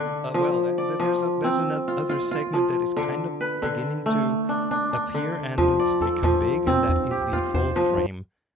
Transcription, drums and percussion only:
5.58 djembe slap soft
5.58 djembe bass medium
5.68 djembe slap soft
5.68 djembe tone soft
6.01 djembe tone medium
6.23 djembe slap medium
6.23 djembe bass medium
6.34 djembe tone soft
6.67 djembe slap medium
6.67 djembe tone medium
6.89 djembe bass medium
6.99 djembe tone medium
7.21 djembe slap soft
7.33 djembe tone medium
7.54 djembe bass medium
7.65 djembe tone soft
7.76 djembe slap medium
7.98 djembe tone medium

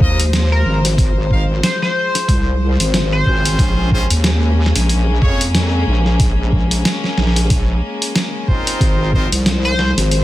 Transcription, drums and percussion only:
0.00 kick loud
0.20 closed hi-hat medium
0.33 snare loud
0.33 closed hi-hat medium
0.85 snare soft
0.85 closed hi-hat medium
0.98 kick loud
0.98 closed hi-hat medium
1.31 kick medium
1.63 snare loud
1.63 closed hi-hat medium
1.82 snare soft
2.15 snare soft
2.15 closed hi-hat medium
2.28 kick loud
2.28 closed hi-hat medium
2.80 closed hi-hat medium
2.94 snare loud
2.94 closed hi-hat medium
3.26 kick medium
3.45 closed hi-hat medium
3.59 kick loud
3.59 closed hi-hat medium
3.91 kick medium
4.10 closed hi-hat medium
4.24 snare loud
4.24 closed hi-hat medium
4.66 snare medium
4.76 snare soft
4.76 closed hi-hat medium
4.89 closed hi-hat medium
5.22 kick loud
5.41 closed hi-hat medium
5.55 snare loud
5.55 closed hi-hat medium
6.06 snare soft
6.20 kick loud
6.20 closed hi-hat medium
6.52 kick medium
6.71 closed hi-hat medium
6.85 snare loud
6.85 closed hi-hat medium
7.04 snare soft
7.18 snare soft
7.22 snare soft
7.27 snare soft
7.32 snare soft
7.36 snare soft
7.36 closed hi-hat medium
7.40 snare soft
7.43 snare soft
7.46 snare soft
7.50 kick loud
7.50 closed hi-hat medium
7.56 snare soft
8.02 closed hi-hat medium
8.16 snare loud
8.16 closed hi-hat medium
8.48 kick medium
8.67 closed hi-hat medium
8.81 kick loud
8.81 closed hi-hat medium
9.13 kick medium
9.32 closed hi-hat medium
9.46 snare loud
9.46 closed hi-hat soft
9.79 snare medium
9.98 snare soft
9.98 closed hi-hat medium
10.11 closed hi-hat soft

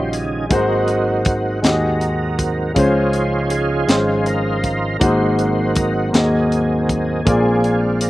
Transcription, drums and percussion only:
0.13 closed hi-hat medium
0.51 kick medium
0.51 closed hi-hat medium
0.88 closed hi-hat soft
1.25 kick medium
1.25 closed hi-hat medium
1.64 snare medium
1.64 closed hi-hat medium
2.01 closed hi-hat soft
2.39 kick medium
2.39 closed hi-hat medium
2.76 kick medium
2.76 closed hi-hat medium
3.13 closed hi-hat soft
3.50 closed hi-hat medium
3.89 snare medium
3.89 closed hi-hat medium
4.26 closed hi-hat soft
4.64 kick medium
4.64 closed hi-hat medium
5.01 kick medium
5.01 closed hi-hat medium
5.39 closed hi-hat soft
5.76 kick medium
5.76 closed hi-hat medium
6.14 snare medium
6.14 closed hi-hat medium
6.52 closed hi-hat soft
6.89 kick medium
6.89 closed hi-hat medium
7.27 kick loud
7.27 closed hi-hat medium
7.64 closed hi-hat soft
8.01 closed hi-hat medium

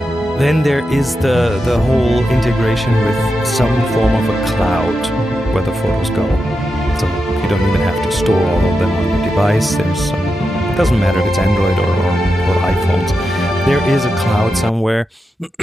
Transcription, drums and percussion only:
0.93 taiko medium
1.20 taiko low-mid medium
1.35 taiko mid medium
1.49 taiko low-mid medium
1.63 taiko low medium
1.77 taiko loud
1.91 taiko mid soft
2.05 taiko mid medium
2.33 taiko medium
2.48 taiko mid soft
2.90 taiko mid medium
3.05 taiko mid soft
3.19 taiko medium
3.61 taiko medium
4.04 taiko medium
4.18 taiko mid soft
4.32 taiko mid medium
4.61 taiko medium
4.75 taiko mid soft
5.17 taiko mid medium
5.32 taiko mid soft
5.45 taiko medium
5.88 taiko medium
6.30 taiko loud
6.44 taiko mid soft
6.58 taiko mid medium
6.87 taiko medium
7.01 taiko mid soft
7.43 taiko mid medium
7.58 taiko mid soft
7.71 taiko medium
8.14 taiko medium
8.56 taiko loud
9.13 taiko medium
9.98 taiko medium
10.27 taiko low-mid medium
10.41 taiko high medium
10.55 taiko low-mid medium
10.69 taiko low loud
10.84 taiko loud
11.40 taiko medium
12.25 taiko medium
12.67 taiko medium
13.10 taiko medium
13.66 taiko medium
14.51 taiko medium

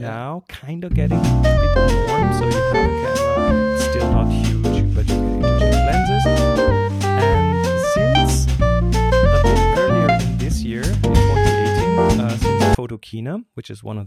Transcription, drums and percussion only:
0.91 brush sweep soft
1.23 snare soft
1.23 hi-hat pedal soft
1.43 snare soft
1.55 brush sweep soft
1.88 snare soft
1.88 hi-hat pedal soft
2.07 snare soft
2.19 brush sweep soft
2.51 snare soft
2.51 hi-hat pedal soft
2.83 brush sweep soft
3.15 snare soft
3.15 hi-hat pedal soft
3.48 brush sweep soft
3.80 snare soft
3.80 hi-hat pedal soft
3.99 snare soft
4.12 brush sweep soft
4.44 snare soft
4.44 hi-hat pedal soft
4.64 snare soft
4.76 brush sweep soft
4.95 kick soft
5.08 snare soft
5.08 hi-hat pedal soft
5.41 brush sweep soft
5.72 snare soft
5.72 hi-hat pedal soft
5.92 snare soft
6.04 brush sweep soft
6.36 snare soft
6.36 hi-hat pedal soft
6.55 snare soft
6.68 brush sweep soft
7.00 snare soft
7.00 hi-hat pedal medium
7.19 snare soft
7.32 brush sweep soft
7.63 snare soft
7.63 hi-hat pedal soft
7.96 brush sweep soft
8.28 snare soft
8.28 hi-hat pedal medium
8.47 snare soft
8.60 brush sweep soft
8.92 snare soft
8.92 hi-hat pedal soft
9.11 snare soft
9.24 brush sweep soft
9.34 snare soft
9.45 snare soft
9.55 snare soft
9.55 hi-hat pedal soft
9.75 snare soft
9.88 brush sweep soft
10.19 snare soft
10.19 hi-hat pedal soft
10.39 snare soft
10.51 brush sweep soft
10.83 hi-hat pedal medium
10.83 high tom soft
10.93 mid tom soft
11.03 mid tom medium
11.14 brush sweep soft
11.14 kick medium
11.14 snare soft
11.14 crash medium
11.46 snare medium
11.46 hi-hat pedal medium
11.65 snare soft
11.77 brush sweep soft
11.77 snare soft
12.09 snare medium
12.09 hi-hat pedal soft
12.29 snare soft
12.41 brush sweep soft
12.41 snare soft
12.60 snare medium
12.60 ride medium

